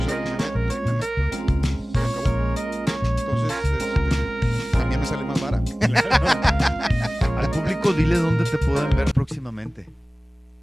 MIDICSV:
0, 0, Header, 1, 7, 480
1, 0, Start_track
1, 0, Key_signature, -5, "minor"
1, 0, Tempo, 619195
1, 1748, Time_signature, 4, 2, 24, 8
1, 7065, End_track
2, 0, Start_track
2, 0, Title_t, "Harmonica"
2, 0, Program_c, 0, 22
2, 66, Note_on_c, 0, 70, 62
2, 66, Note_on_c, 0, 75, 89
2, 134, Note_off_c, 0, 70, 0
2, 297, Note_off_c, 0, 75, 0
2, 302, Note_on_c, 0, 68, 53
2, 302, Note_on_c, 0, 70, 53
2, 302, Note_on_c, 0, 73, 75
2, 349, Note_off_c, 0, 70, 0
2, 355, Note_off_c, 0, 68, 0
2, 438, Note_on_c, 0, 70, 82
2, 449, Note_off_c, 0, 73, 0
2, 552, Note_on_c, 0, 73, 72
2, 563, Note_off_c, 0, 70, 0
2, 782, Note_off_c, 0, 73, 0
2, 786, Note_on_c, 0, 70, 94
2, 1020, Note_off_c, 0, 70, 0
2, 1520, Note_on_c, 0, 68, 68
2, 1520, Note_on_c, 0, 70, 68
2, 1520, Note_on_c, 0, 73, 97
2, 1568, Note_off_c, 0, 68, 0
2, 1586, Note_off_c, 0, 70, 0
2, 1980, Note_off_c, 0, 73, 0
2, 1987, Note_on_c, 0, 75, 67
2, 2219, Note_off_c, 0, 75, 0
2, 2224, Note_on_c, 0, 68, 65
2, 2224, Note_on_c, 0, 70, 65
2, 2224, Note_on_c, 0, 73, 92
2, 2283, Note_off_c, 0, 70, 0
2, 2290, Note_off_c, 0, 68, 0
2, 2692, Note_off_c, 0, 73, 0
2, 2713, Note_on_c, 0, 61, 76
2, 2713, Note_on_c, 0, 65, 76
2, 2713, Note_on_c, 0, 70, 109
2, 2774, Note_off_c, 0, 65, 0
2, 2782, Note_off_c, 0, 61, 0
2, 4121, Note_off_c, 0, 70, 0
2, 4637, Note_on_c, 0, 70, 84
2, 4752, Note_on_c, 0, 73, 74
2, 4763, Note_off_c, 0, 70, 0
2, 4861, Note_off_c, 0, 73, 0
2, 4880, Note_on_c, 0, 75, 78
2, 4987, Note_off_c, 0, 75, 0
2, 4992, Note_on_c, 0, 77, 93
2, 5341, Note_off_c, 0, 77, 0
2, 5341, Note_on_c, 0, 75, 93
2, 5458, Note_off_c, 0, 75, 0
2, 5477, Note_on_c, 0, 75, 82
2, 5583, Note_off_c, 0, 75, 0
2, 5592, Note_on_c, 0, 68, 63
2, 5592, Note_on_c, 0, 70, 63
2, 5592, Note_on_c, 0, 73, 90
2, 5639, Note_off_c, 0, 68, 0
2, 5645, Note_off_c, 0, 70, 0
2, 5834, Note_on_c, 0, 75, 82
2, 5846, Note_off_c, 0, 73, 0
2, 6078, Note_on_c, 0, 70, 100
2, 6090, Note_off_c, 0, 75, 0
2, 7003, Note_off_c, 0, 70, 0
2, 7065, End_track
3, 0, Start_track
3, 0, Title_t, "Horn section"
3, 0, Program_c, 1, 61
3, 0, Note_on_c, 1, 68, 81
3, 0, Note_on_c, 1, 70, 96
3, 302, Note_off_c, 1, 70, 0
3, 304, Note_off_c, 1, 68, 0
3, 1018, Note_on_c, 1, 68, 64
3, 1018, Note_on_c, 1, 70, 80
3, 1387, Note_off_c, 1, 68, 0
3, 1387, Note_off_c, 1, 70, 0
3, 1747, Note_on_c, 1, 68, 71
3, 1749, Note_on_c, 1, 70, 87
3, 2228, Note_off_c, 1, 68, 0
3, 2229, Note_off_c, 1, 70, 0
3, 2955, Note_on_c, 1, 68, 62
3, 2955, Note_on_c, 1, 70, 77
3, 3316, Note_off_c, 1, 68, 0
3, 3316, Note_off_c, 1, 70, 0
3, 3675, Note_on_c, 1, 70, 104
3, 3678, Note_on_c, 1, 68, 84
3, 4153, Note_off_c, 1, 70, 0
3, 4154, Note_off_c, 1, 68, 0
3, 4878, Note_on_c, 1, 68, 63
3, 4878, Note_on_c, 1, 70, 81
3, 5237, Note_off_c, 1, 68, 0
3, 5237, Note_off_c, 1, 70, 0
3, 5592, Note_on_c, 1, 68, 71
3, 5598, Note_on_c, 1, 70, 84
3, 6070, Note_off_c, 1, 68, 0
3, 6073, Note_off_c, 1, 70, 0
3, 6777, Note_on_c, 1, 70, 92
3, 6778, Note_on_c, 1, 68, 75
3, 7065, Note_off_c, 1, 68, 0
3, 7065, Note_off_c, 1, 70, 0
3, 7065, End_track
4, 0, Start_track
4, 0, Title_t, "Tine electric piano"
4, 0, Program_c, 2, 4
4, 0, Note_on_c, 2, 56, 84
4, 0, Note_on_c, 2, 60, 76
4, 0, Note_on_c, 2, 61, 71
4, 0, Note_on_c, 2, 65, 88
4, 727, Note_off_c, 2, 56, 0
4, 729, Note_off_c, 2, 60, 0
4, 730, Note_off_c, 2, 61, 0
4, 734, Note_off_c, 2, 65, 0
4, 1016, Note_on_c, 2, 56, 67
4, 1021, Note_on_c, 2, 60, 61
4, 1028, Note_on_c, 2, 61, 60
4, 1032, Note_on_c, 2, 65, 68
4, 1702, Note_off_c, 2, 56, 0
4, 1704, Note_off_c, 2, 60, 0
4, 1707, Note_off_c, 2, 61, 0
4, 1709, Note_off_c, 2, 65, 0
4, 1743, Note_on_c, 2, 56, 68
4, 1750, Note_on_c, 2, 58, 64
4, 1752, Note_on_c, 2, 61, 67
4, 1758, Note_on_c, 2, 65, 77
4, 2652, Note_off_c, 2, 56, 0
4, 2656, Note_off_c, 2, 58, 0
4, 2656, Note_off_c, 2, 61, 0
4, 2660, Note_off_c, 2, 65, 0
4, 2942, Note_on_c, 2, 56, 65
4, 2948, Note_on_c, 2, 60, 63
4, 2953, Note_on_c, 2, 61, 59
4, 2957, Note_on_c, 2, 65, 74
4, 3625, Note_off_c, 2, 56, 0
4, 3628, Note_off_c, 2, 60, 0
4, 3631, Note_off_c, 2, 61, 0
4, 3633, Note_off_c, 2, 65, 0
4, 3669, Note_on_c, 2, 56, 85
4, 3671, Note_on_c, 2, 60, 79
4, 3673, Note_on_c, 2, 61, 78
4, 3684, Note_on_c, 2, 65, 99
4, 4574, Note_off_c, 2, 56, 0
4, 4576, Note_off_c, 2, 60, 0
4, 4577, Note_off_c, 2, 61, 0
4, 4582, Note_off_c, 2, 65, 0
4, 4867, Note_on_c, 2, 56, 64
4, 4869, Note_on_c, 2, 60, 59
4, 4875, Note_on_c, 2, 61, 59
4, 4881, Note_on_c, 2, 65, 73
4, 5546, Note_off_c, 2, 56, 0
4, 5548, Note_off_c, 2, 60, 0
4, 5550, Note_off_c, 2, 61, 0
4, 5554, Note_off_c, 2, 65, 0
4, 5585, Note_on_c, 2, 56, 67
4, 5588, Note_on_c, 2, 58, 65
4, 5593, Note_on_c, 2, 61, 62
4, 5599, Note_on_c, 2, 65, 79
4, 6491, Note_off_c, 2, 56, 0
4, 6492, Note_off_c, 2, 58, 0
4, 6495, Note_off_c, 2, 61, 0
4, 6498, Note_off_c, 2, 65, 0
4, 6777, Note_on_c, 2, 56, 74
4, 6784, Note_on_c, 2, 72, 76
4, 6785, Note_on_c, 2, 73, 61
4, 6786, Note_on_c, 2, 61, 67
4, 6791, Note_on_c, 2, 65, 85
4, 7008, Note_off_c, 2, 73, 0
4, 7020, Note_on_c, 2, 77, 67
4, 7065, Note_off_c, 2, 56, 0
4, 7065, Note_off_c, 2, 61, 0
4, 7065, Note_off_c, 2, 65, 0
4, 7065, Note_off_c, 2, 72, 0
4, 7065, Note_off_c, 2, 77, 0
4, 7065, End_track
5, 0, Start_track
5, 0, Title_t, "Fingered electric bass"
5, 0, Program_c, 3, 33
5, 426, Note_on_c, 3, 34, 83
5, 531, Note_off_c, 3, 34, 0
5, 662, Note_on_c, 3, 46, 76
5, 769, Note_off_c, 3, 46, 0
5, 907, Note_on_c, 3, 37, 80
5, 1012, Note_off_c, 3, 37, 0
5, 1151, Note_on_c, 3, 37, 81
5, 1363, Note_off_c, 3, 37, 0
5, 1507, Note_on_c, 3, 46, 86
5, 1617, Note_off_c, 3, 46, 0
5, 1745, Note_on_c, 3, 34, 87
5, 1959, Note_off_c, 3, 34, 0
5, 2342, Note_on_c, 3, 34, 79
5, 2450, Note_off_c, 3, 34, 0
5, 2575, Note_on_c, 3, 46, 80
5, 2686, Note_off_c, 3, 46, 0
5, 2820, Note_on_c, 3, 37, 77
5, 2929, Note_off_c, 3, 37, 0
5, 3069, Note_on_c, 3, 37, 83
5, 3283, Note_off_c, 3, 37, 0
5, 3426, Note_on_c, 3, 46, 86
5, 3537, Note_off_c, 3, 46, 0
5, 3671, Note_on_c, 3, 34, 90
5, 3883, Note_off_c, 3, 34, 0
5, 4271, Note_on_c, 3, 34, 84
5, 4375, Note_off_c, 3, 34, 0
5, 4513, Note_on_c, 3, 46, 77
5, 4616, Note_off_c, 3, 46, 0
5, 4754, Note_on_c, 3, 37, 82
5, 4857, Note_off_c, 3, 37, 0
5, 4994, Note_on_c, 3, 37, 78
5, 5205, Note_off_c, 3, 37, 0
5, 5352, Note_on_c, 3, 46, 85
5, 5460, Note_off_c, 3, 46, 0
5, 5592, Note_on_c, 3, 34, 87
5, 5802, Note_off_c, 3, 34, 0
5, 6191, Note_on_c, 3, 34, 78
5, 6294, Note_off_c, 3, 34, 0
5, 6432, Note_on_c, 3, 46, 73
5, 6534, Note_off_c, 3, 46, 0
5, 6676, Note_on_c, 3, 37, 83
5, 6776, Note_off_c, 3, 37, 0
5, 6913, Note_on_c, 3, 37, 84
5, 7065, Note_off_c, 3, 37, 0
5, 7065, End_track
6, 0, Start_track
6, 0, Title_t, "Muted fingered electric bass strokes"
6, 2940, Note_on_c, 9, 29, 35
6, 3018, Note_off_c, 9, 29, 0
6, 5240, Note_on_c, 9, 29, 34
6, 5317, Note_off_c, 9, 29, 0
6, 6793, Note_on_c, 9, 29, 33
6, 6870, Note_off_c, 9, 29, 0
6, 7065, End_track
7, 0, Start_track
7, 0, Title_t, "Drums"
7, 65, Note_on_c, 9, 42, 57
7, 143, Note_off_c, 9, 42, 0
7, 192, Note_on_c, 9, 38, 29
7, 270, Note_off_c, 9, 38, 0
7, 303, Note_on_c, 9, 42, 70
7, 308, Note_on_c, 9, 38, 92
7, 380, Note_off_c, 9, 42, 0
7, 385, Note_off_c, 9, 38, 0
7, 544, Note_on_c, 9, 42, 54
7, 621, Note_off_c, 9, 42, 0
7, 672, Note_on_c, 9, 42, 33
7, 749, Note_off_c, 9, 42, 0
7, 787, Note_on_c, 9, 42, 72
7, 864, Note_off_c, 9, 42, 0
7, 1026, Note_on_c, 9, 42, 61
7, 1103, Note_off_c, 9, 42, 0
7, 1150, Note_on_c, 9, 36, 83
7, 1150, Note_on_c, 9, 42, 36
7, 1227, Note_off_c, 9, 42, 0
7, 1228, Note_off_c, 9, 36, 0
7, 1265, Note_on_c, 9, 42, 76
7, 1269, Note_on_c, 9, 38, 98
7, 1342, Note_off_c, 9, 42, 0
7, 1347, Note_off_c, 9, 38, 0
7, 1508, Note_on_c, 9, 36, 79
7, 1509, Note_on_c, 9, 46, 73
7, 1586, Note_off_c, 9, 36, 0
7, 1586, Note_off_c, 9, 46, 0
7, 1748, Note_on_c, 9, 36, 102
7, 1749, Note_on_c, 9, 42, 78
7, 1826, Note_off_c, 9, 36, 0
7, 1826, Note_off_c, 9, 42, 0
7, 1987, Note_on_c, 9, 42, 54
7, 2065, Note_off_c, 9, 42, 0
7, 2111, Note_on_c, 9, 42, 35
7, 2188, Note_off_c, 9, 42, 0
7, 2223, Note_on_c, 9, 42, 81
7, 2228, Note_on_c, 9, 38, 105
7, 2301, Note_off_c, 9, 42, 0
7, 2306, Note_off_c, 9, 38, 0
7, 2352, Note_on_c, 9, 38, 33
7, 2429, Note_off_c, 9, 38, 0
7, 2461, Note_on_c, 9, 42, 56
7, 2538, Note_off_c, 9, 42, 0
7, 2706, Note_on_c, 9, 42, 79
7, 2784, Note_off_c, 9, 42, 0
7, 2827, Note_on_c, 9, 42, 39
7, 2904, Note_off_c, 9, 42, 0
7, 2944, Note_on_c, 9, 42, 61
7, 3022, Note_off_c, 9, 42, 0
7, 3070, Note_on_c, 9, 36, 81
7, 3148, Note_off_c, 9, 36, 0
7, 3184, Note_on_c, 9, 42, 87
7, 3188, Note_on_c, 9, 38, 101
7, 3261, Note_off_c, 9, 42, 0
7, 3266, Note_off_c, 9, 38, 0
7, 3426, Note_on_c, 9, 46, 79
7, 3429, Note_on_c, 9, 36, 81
7, 3503, Note_off_c, 9, 46, 0
7, 3506, Note_off_c, 9, 36, 0
7, 3557, Note_on_c, 9, 38, 31
7, 3634, Note_off_c, 9, 38, 0
7, 3671, Note_on_c, 9, 36, 104
7, 3672, Note_on_c, 9, 42, 83
7, 3748, Note_off_c, 9, 36, 0
7, 3749, Note_off_c, 9, 42, 0
7, 3910, Note_on_c, 9, 42, 59
7, 3988, Note_off_c, 9, 42, 0
7, 4150, Note_on_c, 9, 42, 72
7, 4154, Note_on_c, 9, 38, 107
7, 4227, Note_off_c, 9, 42, 0
7, 4232, Note_off_c, 9, 38, 0
7, 4391, Note_on_c, 9, 42, 55
7, 4469, Note_off_c, 9, 42, 0
7, 4517, Note_on_c, 9, 42, 36
7, 4594, Note_off_c, 9, 42, 0
7, 4633, Note_on_c, 9, 42, 73
7, 4711, Note_off_c, 9, 42, 0
7, 4875, Note_on_c, 9, 42, 60
7, 4953, Note_off_c, 9, 42, 0
7, 4996, Note_on_c, 9, 36, 84
7, 4999, Note_on_c, 9, 42, 38
7, 5074, Note_off_c, 9, 36, 0
7, 5077, Note_off_c, 9, 42, 0
7, 5113, Note_on_c, 9, 42, 77
7, 5117, Note_on_c, 9, 38, 99
7, 5190, Note_off_c, 9, 42, 0
7, 5195, Note_off_c, 9, 38, 0
7, 5352, Note_on_c, 9, 36, 80
7, 5353, Note_on_c, 9, 46, 70
7, 5430, Note_off_c, 9, 36, 0
7, 5430, Note_off_c, 9, 46, 0
7, 5592, Note_on_c, 9, 36, 109
7, 5594, Note_on_c, 9, 42, 77
7, 5670, Note_off_c, 9, 36, 0
7, 5672, Note_off_c, 9, 42, 0
7, 5836, Note_on_c, 9, 42, 56
7, 5914, Note_off_c, 9, 42, 0
7, 5962, Note_on_c, 9, 42, 36
7, 6039, Note_off_c, 9, 42, 0
7, 6076, Note_on_c, 9, 42, 76
7, 6081, Note_on_c, 9, 38, 93
7, 6154, Note_off_c, 9, 42, 0
7, 6159, Note_off_c, 9, 38, 0
7, 6315, Note_on_c, 9, 42, 61
7, 6393, Note_off_c, 9, 42, 0
7, 6553, Note_on_c, 9, 42, 83
7, 6631, Note_off_c, 9, 42, 0
7, 6679, Note_on_c, 9, 42, 37
7, 6756, Note_off_c, 9, 42, 0
7, 6793, Note_on_c, 9, 42, 62
7, 6871, Note_off_c, 9, 42, 0
7, 6911, Note_on_c, 9, 36, 80
7, 6989, Note_off_c, 9, 36, 0
7, 7028, Note_on_c, 9, 42, 80
7, 7033, Note_on_c, 9, 38, 101
7, 7065, Note_off_c, 9, 38, 0
7, 7065, Note_off_c, 9, 42, 0
7, 7065, End_track
0, 0, End_of_file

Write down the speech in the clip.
sea, me meto y me meto y, y se acabó. Entonces, este, también me sale más vara. Claro. Al público dile dónde te pueden ver próximamente.